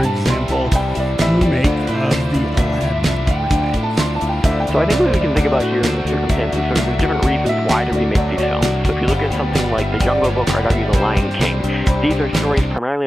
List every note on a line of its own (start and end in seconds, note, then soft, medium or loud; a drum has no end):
0.00 0.25 G2 medium
0.00 0.24 C3 medium
0.00 0.26 E3 medium
0.00 0.27 C4 medium
0.00 1.62 E4 medium
0.00 0.26 E4 soft
0.00 0.26 G4 medium
0.00 1.62 C5 medium
0.00 1.63 A5 medium
0.00 closed hi-hat medium
0.05 0.25 G3 soft
0.05 0.26 A5 medium
0.15 snare soft
0.25 0.47 C2 medium
0.25 1.18 C3 loud
0.25 0.49 E3 medium
0.25 0.49 G3 medium
0.25 0.94 C4 loud
0.25 0.49 E4 medium
0.25 0.47 G4 medium
0.25 snare loud
0.25 closed hi-hat loud
0.30 0.51 C6 medium
0.48 0.71 C2 medium
0.48 0.72 G3 soft
0.48 0.72 E4 medium
0.48 0.72 G4 medium
0.48 0.73 A5 medium
0.48 snare soft
0.48 closed hi-hat medium
0.72 0.94 C2 loud
0.72 0.95 C3 medium
0.72 0.96 E3 medium
0.72 0.96 G3 medium
0.72 0.95 E4 medium
0.72 0.94 G4 medium
0.72 kick loud
0.72 closed hi-hat loud
0.76 0.96 G5 medium
0.95 1.18 C2 medium
0.95 1.18 G3 medium
0.95 1.19 C4 medium
0.95 1.19 E4 medium
0.95 1.18 G4 medium
0.95 closed hi-hat medium
1.00 1.20 D5 medium
1.18 1.40 A1 loud
1.18 1.42 E3 medium
1.18 1.42 G3 medium
1.18 1.42 C4 medium
1.18 1.42 E4 medium
1.18 1.41 G4 medium
1.18 1.43 E5 medium
1.18 snare loud
1.18 closed hi-hat loud
1.41 1.63 E2 medium
1.41 1.65 G3 medium
1.41 1.65 C4 medium
1.41 1.65 E4 medium
1.41 1.65 G4 medium
1.41 1.77 D5 medium
1.41 kick medium
1.41 closed hi-hat medium
1.64 1.86 D2 loud
1.64 1.88 D3 medium
1.64 1.88 F3 loud
1.64 1.88 A3 medium
1.64 1.87 D4 medium
1.64 1.87 E4 medium
1.64 5.33 F4 medium
1.64 1.87 F4 loud
1.64 5.33 E5 medium
1.64 9.04 D6 medium
1.64 kick loud
1.64 closed hi-hat medium
1.87 2.10 A2 medium
1.87 2.09 A3 soft
1.87 2.10 D4 medium
1.87 2.11 E4 medium
1.87 2.13 F4 medium
1.87 2.32 C5 medium
1.87 closed hi-hat medium
2.10 2.34 D2 medium
2.10 3.03 D3 medium
2.10 2.34 F3 medium
2.10 2.34 A3 medium
2.10 2.33 D4 medium
2.10 2.32 E4 medium
2.10 2.79 F4 loud
2.10 snare loud
2.10 closed hi-hat loud
2.33 2.57 D2 medium
2.33 2.57 A3 soft
2.33 2.57 D4 soft
2.33 2.57 E4 medium
2.33 2.59 D5 medium
2.33 closed hi-hat medium
2.57 2.79 D2 loud
2.57 2.81 D3 medium
2.57 2.81 F3 medium
2.57 2.81 A3 medium
2.57 2.81 D4 medium
2.57 2.80 E4 medium
2.57 3.02 E5 loud
2.57 kick loud
2.57 closed hi-hat medium
2.80 3.03 D2 medium
2.80 3.04 A3 soft
2.80 3.04 D4 medium
2.80 3.04 E4 medium
2.80 3.05 F4 medium
2.80 closed hi-hat medium
3.03 3.27 C2 medium
3.03 3.50 D3 medium
3.03 3.27 F3 medium
3.03 3.28 A3 medium
3.03 3.28 D4 medium
3.03 3.26 E4 medium
3.03 3.25 F4 medium
3.03 snare loud
3.03 closed hi-hat medium
3.08 3.30 E5 medium
3.26 3.49 D2 medium
3.26 3.50 A3 soft
3.26 3.50 D4 soft
3.26 3.51 E4 soft
3.26 3.52 F4 medium
3.26 3.71 G5 loud
3.26 kick medium
3.26 closed hi-hat medium
3.50 3.73 D2 loud
3.50 3.73 D3 medium
3.50 3.74 F3 medium
3.50 3.74 A3 medium
3.50 3.74 D4 medium
3.50 3.73 E4 medium
3.50 3.72 F4 loud
3.50 kick loud
3.50 closed hi-hat medium
3.73 3.96 A2 medium
3.73 3.96 A3 soft
3.73 3.97 D4 soft
3.73 3.97 E4 soft
3.73 3.99 F4 medium
3.73 kick medium
3.73 closed hi-hat medium
3.83 3.97 A5 medium
3.97 4.19 D2 medium
3.97 4.90 D3 medium
3.97 4.20 F3 medium
3.97 4.20 A3 medium
3.97 4.20 D4 medium
3.97 4.19 E4 medium
3.97 4.13 C6 medium
3.97 snare loud
3.97 closed hi-hat loud
4.01 4.65 F4 loud
4.15 4.29 A5 medium
4.20 4.43 D2 medium
4.20 4.44 A3 soft
4.20 4.44 D4 medium
4.20 4.44 E4 medium
4.20 closed hi-hat medium
4.29 4.44 G5 medium
4.44 4.65 D2 loud
4.44 4.67 D3 medium
4.44 4.67 F3 medium
4.44 4.67 A3 loud
4.44 4.67 D4 loud
4.44 4.67 E4 medium
4.44 4.59 E5 medium
4.44 kick loud
4.44 closed hi-hat medium
4.60 4.75 G5 medium
4.66 4.89 D2 medium
4.66 4.90 A3 medium
4.66 4.91 D4 medium
4.66 4.90 E4 medium
4.66 4.93 F4 medium
4.66 closed hi-hat medium
4.76 4.90 E5 medium
4.90 5.13 C2 loud
4.90 5.36 D3 medium
4.90 5.14 F3 medium
4.90 5.14 A3 medium
4.90 5.14 D4 medium
4.90 5.13 E4 medium
4.90 5.06 D5 medium
4.90 snare loud
4.90 closed hi-hat medium
4.95 5.12 F4 medium
5.06 5.21 C5 medium
5.13 5.35 D2 medium
5.13 5.35 A3 medium
5.13 5.36 D4 medium
5.13 5.37 E4 medium
5.13 5.35 F4 medium
5.13 kick medium
5.13 closed hi-hat medium
5.21 5.47 D5 medium
5.36 5.58 D2 medium
5.36 5.59 D3 medium
5.36 5.59 F#3 medium
5.36 5.60 A3 medium
5.36 5.60 D4 medium
5.36 5.58 F#4 medium
5.36 9.05 A4 medium
5.36 9.05 F#5 medium
5.36 kick medium
5.36 closed hi-hat loud
5.60 5.82 A2 medium
5.60 5.83 A3 soft
5.60 5.83 D4 medium
5.60 5.83 F#4 medium
5.60 closed hi-hat medium
5.64 6.09 C5 medium
5.82 6.04 D2 medium
5.82 6.76 D3 loud
5.82 6.06 F#3 medium
5.82 6.07 A3 medium
5.82 6.06 D4 medium
5.82 6.05 F#4 medium
5.82 snare loud
5.82 closed hi-hat loud
6.05 6.27 D2 medium
6.05 6.28 A3 soft
6.05 6.29 D4 soft
6.05 6.29 F#4 medium
6.05 6.30 D5 medium
6.05 closed hi-hat medium
6.29 6.51 D2 medium
6.29 6.52 D3 medium
6.29 6.52 F#3 medium
6.29 6.52 A3 medium
6.29 6.53 D4 medium
6.29 6.51 F#4 medium
6.29 6.75 E5 loud
6.29 kick loud
6.29 closed hi-hat medium
6.52 6.74 D2 medium
6.52 6.76 A3 soft
6.52 6.76 D4 medium
6.52 6.76 F#4 medium
6.52 closed hi-hat medium
6.75 6.97 C2 medium
6.75 7.21 D3 medium
6.75 6.99 F#3 medium
6.75 7.00 A3 medium
6.75 6.99 D4 medium
6.75 6.97 F#4 medium
6.75 7.00 E5 loud
6.75 snare loud
6.75 closed hi-hat loud
6.99 7.21 D2 medium
6.99 7.22 A3 soft
6.99 7.23 D4 soft
6.99 7.22 F#4 medium
6.99 7.43 F#5 medium
6.99 kick medium
6.99 closed hi-hat medium
7.22 7.44 D2 medium
7.22 7.45 D3 medium
7.22 7.45 F#3 medium
7.22 7.46 A3 medium
7.22 7.44 D4 medium
7.22 7.43 F#4 medium
7.22 kick loud
7.22 closed hi-hat medium
7.44 7.67 A2 medium
7.44 7.68 A3 soft
7.44 7.69 D4 soft
7.44 7.68 F#4 soft
7.44 7.47 D#5 medium
7.44 closed hi-hat medium
7.49 7.92 E5 loud
7.68 7.91 D2 medium
7.68 8.60 D3 medium
7.68 7.92 F#3 medium
7.68 7.92 A3 medium
7.68 7.92 D4 medium
7.68 7.92 F#4 medium
7.68 snare loud
7.68 closed hi-hat medium
7.92 8.13 D2 loud
7.92 8.15 A3 medium
7.92 8.15 D4 medium
7.92 8.15 F#4 medium
7.92 closed hi-hat medium
7.96 8.16 D5 medium
8.15 8.37 D2 loud
8.15 8.38 D3 medium
8.15 8.39 F#3 medium
8.15 8.39 A3 medium
8.15 8.38 D4 medium
8.15 8.37 F#4 medium
8.15 8.39 D5 medium
8.15 kick loud
8.15 closed hi-hat medium
8.37 8.60 D2 medium
8.37 8.61 A3 soft
8.37 8.62 D4 medium
8.37 8.61 F#4 medium
8.37 8.40 C#5 medium
8.37 closed hi-hat medium
8.42 9.19 D5 medium
8.61 8.83 C2 loud
8.61 9.06 D3 medium
8.61 8.85 F#3 medium
8.61 8.85 A3 medium
8.61 8.85 D4 medium
8.61 8.84 F#4 medium
8.61 snare loud
8.61 closed hi-hat loud
8.85 9.07 D2 medium
8.85 9.09 A3 medium
8.85 9.08 D4 medium
8.85 9.08 F#4 medium
8.85 kick medium
8.85 closed hi-hat medium
9.08 9.30 G1 loud
9.08 9.31 G2 medium
9.08 9.31 D3 medium
9.08 9.31 F3 medium
9.08 9.30 G3 medium
9.08 9.30 B3 loud
9.08 12.77 G4 medium
9.08 9.29 G4 loud
9.08 10.92 F5 medium
9.08 10.92 B5 medium
9.08 kick medium
9.08 closed hi-hat medium
9.30 9.53 D2 medium
9.30 9.52 F3 soft
9.30 9.52 G3 medium
9.30 9.54 B3 medium
9.30 9.54 G4 medium
9.30 9.79 D5 medium
9.30 closed hi-hat medium
9.53 9.75 G1 medium
9.53 10.47 G2 loud
9.53 10.47 D3 loud
9.53 9.77 F3 medium
9.53 9.77 G3 medium
9.53 9.77 B3 medium
9.53 9.77 G4 medium
9.53 snare loud
9.53 closed hi-hat loud
9.77 9.99 G1 medium
9.77 9.99 F3 soft
9.77 9.99 G3 medium
9.77 10.00 B3 medium
9.77 10.00 G4 medium
9.77 9.92 E5 loud
9.77 closed hi-hat medium
9.92 10.02 F5 loud
9.99 10.22 G1 medium
9.99 10.23 G2 medium
9.99 10.24 D3 medium
9.99 10.24 F3 medium
9.99 10.24 G3 medium
9.99 10.24 B3 medium
9.99 10.22 G4 loud
9.99 10.24 D5 loud
9.99 kick loud
9.99 closed hi-hat medium
10.23 10.45 G1 medium
10.23 10.45 F3 soft
10.23 10.46 G3 medium
10.23 10.47 B3 soft
10.23 10.47 G4 medium
10.23 10.71 D5 loud
10.23 closed hi-hat medium
10.46 10.69 F1 loud
10.46 10.70 F3 medium
10.46 10.70 G3 medium
10.46 10.70 B3 medium
10.46 10.69 G4 medium
10.46 snare loud
10.46 closed hi-hat loud
10.70 10.95 G1 medium
10.70 10.93 F3 soft
10.70 10.92 G3 soft
10.70 10.94 B3 medium
10.70 10.93 G4 medium
10.70 10.85 E5 loud
10.70 kick medium
10.70 closed hi-hat medium
10.85 10.95 D5 medium
10.93 11.15 C2 loud
10.93 11.17 C3 medium
10.93 11.17 G3 medium
10.93 11.16 C4 medium
10.93 11.15 D4 medium
10.93 11.14 G4 medium
10.93 12.30 C5 medium
10.93 12.78 D5 medium
10.93 12.78 C6 medium
10.93 kick loud
10.93 closed hi-hat medium
11.16 11.39 G2 medium
11.16 11.39 C4 soft
11.16 11.40 D4 soft
11.16 11.40 G4 medium
11.16 kick medium
11.16 closed hi-hat medium
11.30 snare soft
11.38 11.62 C2 medium
11.38 12.32 C3 loud
11.38 11.63 G3 medium
11.38 11.64 C4 medium
11.38 11.63 D4 medium
11.38 11.62 G4 medium
11.38 snare loud
11.38 closed hi-hat medium
11.63 11.86 C2 loud
11.63 11.86 C4 soft
11.63 11.86 D4 medium
11.63 11.86 G4 medium
11.63 closed hi-hat medium
11.86 12.09 C2 loud
11.86 12.10 C3 medium
11.86 12.10 G3 medium
11.86 12.10 C4 loud
11.86 12.10 D4 medium
11.86 12.09 G4 loud
11.86 kick loud
11.86 closed hi-hat medium
12.10 12.32 C2 medium
12.10 12.33 C4 soft
12.10 12.33 D4 medium
12.10 12.34 G4 medium
12.10 closed hi-hat medium
12.33 12.55 A1 medium
12.33 12.57 G3 medium
12.33 12.57 C4 medium
12.33 12.56 D4 medium
12.33 12.55 G4 medium
12.33 snare loud
12.33 closed hi-hat medium
12.57 12.78 C2 medium
12.57 12.78 C4 soft
12.57 12.78 D4 medium
12.57 12.78 G4 medium
12.57 kick loud
12.57 closed hi-hat medium